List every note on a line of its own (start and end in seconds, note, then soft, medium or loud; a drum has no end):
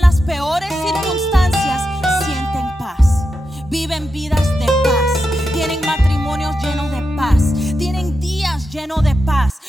0.02 1.31 D2 medium
0.02 darbuka dum medium
0.36 darbuka tek medium
0.70 0.97 D#4 medium
0.95 1.02 G4 medium
1.03 1.53 A4 loud
1.03 darbuka tek medium
1.34 2.63 D2 medium
1.34 darbuka dum medium
1.53 1.99 G4 loud
2.02 2.20 F#4 medium
2.02 darbuka tek medium
2.21 3.64 G4 medium
2.53 darbuka ka soft
2.99 4.28 D2 medium
2.99 darbuka dum medium
3.33 darbuka tek medium
3.99 darbuka tek medium
4.32 5.61 D2 medium
4.32 darbuka dum medium
4.37 4.67 D5 medium
4.68 4.84 C5 loud
4.84 5.14 B4 loud
4.99 darbuka tek medium
5.15 5.23 A4 loud
5.24 5.31 A4 medium
5.32 5.37 A4 medium
5.39 5.45 A4 medium
5.46 5.52 A4 medium
5.54 5.62 A4 medium
5.63 5.68 A4 medium
5.69 5.77 A4 medium
5.83 6.63 G4 medium
5.99 7.27 D2 medium
5.99 darbuka dum medium
6.31 darbuka tek medium
6.63 7.90 D4 medium
6.98 darbuka tek medium
7.30 8.60 D2 loud
7.30 darbuka dum loud
7.97 darbuka tek medium
8.32 darbuka ka soft
8.48 darbuka ka soft
8.64 darbuka ka soft
8.96 9.50 C2 medium
8.96 darbuka dum medium
9.31 darbuka tek medium